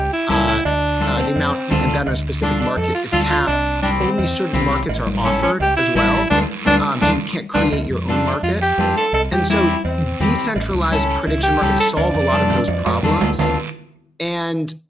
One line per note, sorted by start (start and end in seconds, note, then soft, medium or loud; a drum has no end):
0.00 0.11 G4 loud
0.13 0.29 E4 loud
0.29 0.58 C#2 medium
0.29 0.54 C#4 medium
0.29 0.54 E4 medium
0.29 0.47 E4 loud
0.29 0.55 A4 medium
0.29 high conga loud
0.29 short guiro medium
0.47 0.64 E4 loud
0.47 short guiro medium
0.65 1.22 D2 loud
0.65 1.19 D4 loud
0.65 cowbell loud
0.65 long guiro medium
1.00 1.25 D4 medium
1.00 1.26 F4 medium
1.00 1.26 A4 medium
1.00 high conga medium
1.00 short guiro medium
1.17 1.88 C4 medium
1.17 short guiro medium
1.36 1.50 F2 medium
1.36 cowbell medium
1.36 long guiro medium
1.70 2.00 D2 medium
1.70 1.96 D4 medium
1.70 1.96 F4 medium
1.70 1.96 A4 medium
1.70 high conga medium
1.70 low conga medium
1.70 low timbale medium
1.70 short guiro medium
1.89 short guiro medium
2.07 2.63 D2 loud
2.07 cowbell loud
2.07 long guiro medium
2.42 2.67 D4 medium
2.42 2.59 D4 loud
2.42 2.67 F4 medium
2.42 2.67 A4 medium
2.42 high conga medium
2.42 short guiro medium
2.60 2.79 D4 medium
2.60 short guiro medium
2.77 2.91 F2 medium
2.77 2.94 A4 loud
2.77 cowbell medium
2.77 long guiro medium
2.95 3.03 F4 medium
3.12 3.41 D2 medium
3.12 3.38 D4 medium
3.12 3.20 F4 loud
3.12 3.38 F4 medium
3.12 3.38 A4 medium
3.12 high conga medium
3.12 short guiro medium
3.29 3.46 F4 loud
3.29 short guiro medium
3.47 4.04 C2 loud
3.47 3.80 D4 loud
3.47 cowbell loud
3.47 long guiro medium
3.82 4.08 C4 medium
3.82 3.90 D4 medium
3.82 4.08 E4 medium
3.82 4.08 G4 medium
3.82 high conga medium
3.82 short guiro medium
3.99 4.67 C4 medium
3.99 low conga medium
3.99 short guiro medium
4.18 4.33 E2 medium
4.18 cowbell medium
4.18 long guiro medium
4.53 4.82 C2 loud
4.53 4.79 C4 medium
4.53 4.79 E4 medium
4.53 4.79 G4 medium
4.53 high conga medium
4.53 low conga medium
4.53 short guiro medium
4.71 short guiro medium
4.89 5.46 A1 loud
4.89 cowbell loud
4.89 long guiro medium
5.07 high conga medium
5.24 5.41 C#4 medium
5.24 5.50 C#4 medium
5.24 5.50 E4 medium
5.24 5.50 A4 medium
5.24 high conga medium
5.24 short guiro medium
5.42 5.50 C#4 medium
5.42 short guiro medium
5.60 5.74 C#2 medium
5.60 5.76 G4 loud
5.60 cowbell medium
5.60 long guiro medium
5.76 5.94 E4 loud
5.95 6.24 A1 loud
5.95 6.20 C#4 medium
5.95 6.29 E4 loud
5.95 6.20 E4 medium
5.95 6.21 A4 medium
5.95 high conga medium
5.95 short guiro medium
6.14 short guiro medium
6.30 6.44 D2 loud
6.30 6.42 A3 loud
6.30 6.39 D4 loud
6.30 6.42 D4 medium
6.30 6.42 F4 medium
6.30 high conga loud
6.30 high timbale medium
6.30 long guiro loud
6.65 6.80 D2 medium
6.65 6.77 A3 loud
6.65 6.77 D4 medium
6.65 6.75 D4 loud
6.65 6.77 F4 medium
6.65 high conga loud
6.65 high timbale loud
6.65 long guiro medium
7.01 7.15 D2 medium
7.01 7.13 A3 medium
7.01 7.10 D4 loud
7.01 7.13 D4 medium
7.01 7.13 F4 medium
7.01 high conga loud
7.01 high timbale loud
7.54 7.68 D2 medium
7.54 7.66 A3 medium
7.54 7.63 D4 medium
7.54 7.67 D4 medium
7.54 7.67 F4 loud
7.54 high conga medium
7.54 high timbale loud
7.54 long guiro loud
7.72 7.87 D2 loud
7.72 cowbell medium
7.72 long guiro medium
7.90 8.33 F2 medium
8.08 8.33 D4 medium
8.08 8.42 D4 medium
8.08 8.34 F4 medium
8.08 8.34 A4 medium
8.08 high conga medium
8.08 short guiro medium
8.26 short guiro medium
8.43 8.71 F2 medium
8.43 8.51 F4 loud
8.43 cowbell medium
8.43 long guiro medium
8.62 8.94 G4 loud
8.78 8.92 F2 loud
8.78 9.04 D4 medium
8.78 9.04 F4 medium
8.78 9.04 A4 medium
8.78 high conga medium
8.78 low timbale medium
8.78 short guiro medium
8.97 9.13 A4 loud
8.97 short guiro medium
9.13 9.27 C2 loud
9.13 9.22 A4 loud
9.13 cowbell loud
9.13 long guiro medium
9.32 9.74 E2 medium
9.32 9.48 G4 loud
9.32 high conga medium
9.49 9.75 C4 medium
9.49 9.82 E4 loud
9.49 9.75 E4 medium
9.49 9.75 G4 medium
9.49 high conga medium
9.49 short guiro medium
9.68 short guiro medium
9.84 10.13 E2 loud
9.84 10.34 C4 medium
9.84 cowbell medium
9.84 long guiro medium
10.20 10.34 E2 loud
10.20 10.45 C4 medium
10.20 10.46 E4 medium
10.20 10.46 G4 medium
10.20 high conga medium
10.20 low conga medium
10.20 short guiro medium
10.39 short guiro medium
10.56 10.70 A1 loud
10.56 cowbell medium
10.56 long guiro medium
10.74 11.16 C#2 medium
10.74 high conga medium
10.91 11.28 C#4 medium
10.91 11.16 C#4 medium
10.91 11.17 E4 medium
10.91 11.17 A4 medium
10.91 high conga medium
10.91 short guiro medium
11.09 short guiro medium
11.26 11.55 C#2 loud
11.26 11.42 E4 medium
11.26 cowbell medium
11.26 long guiro medium
11.43 11.77 G4 loud
11.62 11.76 C#2 loud
11.62 11.87 C#4 medium
11.62 11.87 E4 medium
11.62 11.87 A4 medium
11.62 high conga medium
11.62 short guiro medium
11.80 11.88 A4 loud
11.80 short guiro medium
11.97 12.12 D2 loud
11.97 13.00 D5 loud
11.97 cowbell loud
11.97 high timbale medium
11.97 long guiro medium
12.14 12.58 F2 medium
12.14 high timbale medium
12.32 12.58 D4 medium
12.32 12.58 F4 medium
12.32 12.58 A4 medium
12.32 high conga medium
12.32 high timbale medium
12.32 short guiro medium
12.50 low conga medium
12.50 high timbale loud
12.50 short guiro medium
12.68 12.82 F2 loud
12.68 cowbell medium
12.68 low timbale medium
12.68 long guiro medium
12.86 13.02 F2 medium
12.86 low timbale loud
13.03 13.20 E2 medium
13.03 13.29 D4 medium
13.03 13.29 F4 medium
13.03 13.29 A4 loud
13.03 high conga medium
13.03 low conga medium
13.03 short guiro medium
13.21 13.38 D2 medium
13.21 low timbale medium
13.21 short guiro medium
13.39 13.56 D2 medium
13.39 13.56 D4 medium
13.39 13.56 F4 medium
13.39 13.56 A4 medium
13.39 low conga medium
13.39 low timbale loud
13.39 long guiro loud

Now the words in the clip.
Uh, uh, the amount you can bet on a specific market is capped only certain markets are offered as well. Um, so you can't create your own market. And so decentralized prediction markets solve a lot of those problems. And